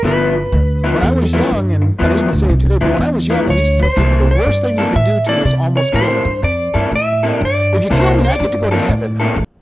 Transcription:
0.03 0.41 G1 medium
0.03 0.35 G2 medium
0.03 0.35 F3 medium
0.03 0.35 B3 medium
0.03 0.35 E4 medium
0.03 1.00 B4 medium
0.36 muted clean electric guitar stroke soft
0.52 0.90 D2 medium
0.52 muted clean electric guitar stroke soft
0.84 1.01 G2 medium
0.84 1.01 F3 medium
0.84 1.02 B3 medium
0.84 1.01 E4 medium
1.00 1.40 E2 medium
1.00 1.48 A4 medium
1.00 muted clean electric guitar stroke soft
1.33 1.49 G2 medium
1.33 1.50 F3 medium
1.33 1.50 B3 medium
1.33 1.50 E4 medium
1.50 1.89 G2 medium
1.50 muted clean electric guitar stroke soft
1.82 muted clean electric guitar stroke soft
1.99 2.25 E2 medium
1.99 2.31 G2 medium
1.99 2.31 F3 medium
1.99 2.31 B3 medium
1.99 2.30 E4 medium
2.31 2.46 D2 medium
2.31 muted clean electric guitar stroke soft
2.49 2.74 C2 medium
2.49 muted clean electric guitar stroke soft
2.81 2.94 D2 medium
2.81 2.97 G2 medium
2.81 2.98 F3 medium
2.81 2.97 B3 medium
2.81 2.98 E4 medium
2.98 3.36 E2 medium
2.98 muted clean electric guitar stroke soft
3.30 3.46 G2 medium
3.30 3.47 F3 medium
3.30 3.46 B3 medium
3.30 3.47 E4 medium
3.47 3.85 D2 medium
3.47 3.81 C#5 medium
3.47 muted clean electric guitar stroke soft
3.80 4.31 C5 medium
3.80 muted clean electric guitar stroke soft
3.96 4.34 C2 medium
3.96 4.28 C3 medium
3.96 4.28 A#3 medium
3.96 4.28 E4 medium
3.96 4.27 A4 medium
4.28 4.96 D5 medium
4.28 muted clean electric guitar stroke soft
4.46 4.84 G2 medium
4.46 muted clean electric guitar stroke soft
4.78 4.94 C3 medium
4.78 4.94 A#3 medium
4.78 4.94 E4 medium
4.78 4.95 A4 medium
4.95 5.33 A2 medium
4.95 5.25 E5 medium
4.95 muted clean electric guitar stroke soft
5.26 5.42 C3 medium
5.26 5.42 A#3 medium
5.26 5.42 E4 medium
5.26 5.42 A4 medium
5.26 5.44 D5 medium
5.43 5.82 C3 medium
5.43 5.54 D5 medium
5.43 muted clean electric guitar stroke soft
5.76 5.94 C#5 medium
5.76 muted clean electric guitar stroke soft
5.92 6.18 A2 medium
5.92 6.24 C3 medium
5.92 6.24 A#3 medium
5.92 6.24 E4 medium
5.92 6.23 A4 medium
5.92 6.40 C5 medium
6.24 6.38 G2 medium
6.24 muted clean electric guitar stroke soft
6.42 6.67 F2 medium
6.42 6.89 D5 medium
6.42 muted clean electric guitar stroke soft
6.74 6.88 G2 medium
6.74 6.90 C3 medium
6.74 6.91 A#3 medium
6.74 6.91 E4 medium
6.74 6.91 A4 medium
6.91 7.29 A2 medium
6.91 muted clean electric guitar stroke soft
6.95 7.44 E5 medium
7.23 7.40 C3 medium
7.23 7.40 A#3 medium
7.23 7.41 E4 medium
7.23 7.40 A4 medium
7.41 7.78 G2 medium
7.41 muted clean electric guitar stroke soft
7.45 7.93 D5 medium
7.73 muted clean electric guitar stroke soft
7.90 8.28 C2 medium
7.90 8.21 C3 medium
7.90 8.21 A#3 medium
7.90 8.21 E4 medium
7.90 8.21 A4 medium
7.90 8.23 C5 medium
8.22 9.45 D5 medium
8.22 muted clean electric guitar stroke soft
8.39 8.77 G2 medium
8.39 muted clean electric guitar stroke soft
8.71 8.87 C3 medium
8.71 8.88 A#3 medium
8.71 8.88 E4 medium
8.71 8.88 A4 medium
8.88 9.26 A2 medium
8.88 muted clean electric guitar stroke soft
9.20 9.36 C3 medium
9.20 9.36 A#3 medium
9.20 9.37 E4 medium
9.20 9.37 A4 medium
9.36 9.45 A1 medium
9.36 muted clean electric guitar stroke soft

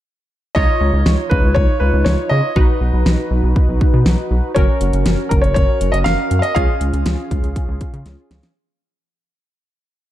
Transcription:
0.55 0.66 C#2 loud
0.55 2.52 D#4 medium
0.55 2.52 F4 medium
0.55 2.52 C#5 medium
0.55 1.33 D#5 loud
0.55 kick loud
0.81 0.91 C#2 loud
0.93 1.03 C#2 loud
1.06 1.16 C#2 loud
1.06 snare loud
1.30 1.41 C#2 loud
1.30 1.56 B4 medium
1.30 kick medium
1.43 1.53 C#2 medium
1.55 1.66 C#2 loud
1.55 1.81 C#5 loud
1.55 kick medium
1.80 1.91 C#2 loud
1.80 2.06 B4 medium
1.94 2.04 C#2 medium
2.05 2.16 C#2 loud
2.05 2.31 C#5 medium
2.05 snare loud
2.29 2.41 C#3 loud
2.29 3.26 D#5 loud
2.56 2.66 B1 loud
2.56 4.52 D#4 medium
2.56 4.52 F#4 medium
2.56 4.52 B4 medium
2.56 kick loud
2.81 2.91 B1 loud
2.94 3.04 B1 loud
3.06 3.16 B1 loud
3.06 snare loud
3.31 3.41 B1 loud
3.43 3.53 B1 loud
3.56 kick medium
3.69 3.79 B1 loud
3.81 kick medium
3.94 4.04 B2 medium
4.06 4.16 B1 loud
4.06 snare loud
4.31 4.41 B1 medium
4.55 4.66 F#1 loud
4.55 6.52 C#4 medium
4.55 6.52 F#4 medium
4.55 6.52 A#4 medium
4.55 5.26 C#5 medium
4.55 kick loud
4.55 closed hi-hat medium
4.81 4.91 F#1 medium
4.81 closed hi-hat medium
4.93 5.04 F#1 loud
4.93 closed hi-hat soft
5.06 5.16 F#1 loud
5.06 snare loud
5.06 closed hi-hat medium
5.29 5.41 F#1 loud
5.29 5.34 A#4 medium
5.29 kick loud
5.29 closed hi-hat medium
5.42 5.54 F#1 loud
5.42 5.53 C#5 medium
5.42 closed hi-hat soft
5.54 5.66 F#1 loud
5.54 5.94 C#5 loud
5.54 kick medium
5.54 closed hi-hat medium
5.81 5.91 F#1 loud
5.81 closed hi-hat medium
5.92 6.04 F#1 loud
5.92 5.97 D#5 medium
5.92 closed hi-hat medium
6.04 6.16 F#1 loud
6.04 6.38 F5 loud
6.04 snare loud
6.04 closed hi-hat medium
6.31 6.41 F#2 medium
6.31 closed hi-hat medium
6.39 6.56 D#5 loud
6.39 6.43 F5 medium
6.43 closed hi-hat medium
6.55 6.66 C#2 loud
6.55 8.52 C#4 medium
6.55 8.52 F4 medium
6.55 8.52 G#4 medium
6.55 8.01 F5 loud
6.55 kick loud
6.55 closed hi-hat medium
6.81 6.91 C#2 loud
6.81 closed hi-hat medium
6.94 7.04 C#2 loud
6.94 closed hi-hat soft
7.06 7.16 C#2 medium
7.06 snare loud
7.06 closed hi-hat medium
7.31 7.41 C#2 loud
7.31 kick loud
7.31 closed hi-hat medium
7.43 7.53 C#2 loud
7.43 closed hi-hat soft
7.56 kick loud
7.56 closed hi-hat medium
7.68 7.78 C#2 loud
7.81 kick medium
7.81 closed hi-hat medium
7.93 8.03 C#3 medium
7.93 closed hi-hat soft
8.06 8.16 C#2 loud
8.06 snare medium
8.06 closed hi-hat medium
8.31 8.41 C#2 loud
8.31 snare medium
8.31 closed hi-hat medium
8.43 snare medium
8.43 closed hi-hat medium

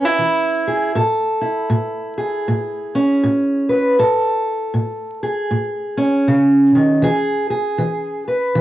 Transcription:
0.00 0.14 E3 medium
0.00 0.66 B4 medium
0.05 0.96 E4 soft
0.19 0.89 E3 medium
0.67 0.93 G#4 soft
0.95 1.65 A2 medium
0.95 2.17 A4 medium
1.41 4.91 E4 medium
1.69 2.41 A2 medium
2.18 3.69 G#4 medium
2.48 3.18 A2 medium
2.95 3.97 C#4 medium
3.23 3.94 A2 medium
3.69 3.96 B4 medium
3.99 4.69 A2 medium
3.99 5.22 A4 medium
4.74 5.45 A2 medium
5.23 7.01 G#4 medium
5.51 6.21 A2 medium
5.97 7.00 C#4 medium
6.28 6.74 C#3 medium
6.75 7.04 D#3 medium
7.02 7.73 E3 medium
7.02 7.49 G#4 medium
7.50 8.26 G#4 medium
7.78 8.49 E3 medium
8.28 8.61 B4 medium
8.55 8.61 E3 medium

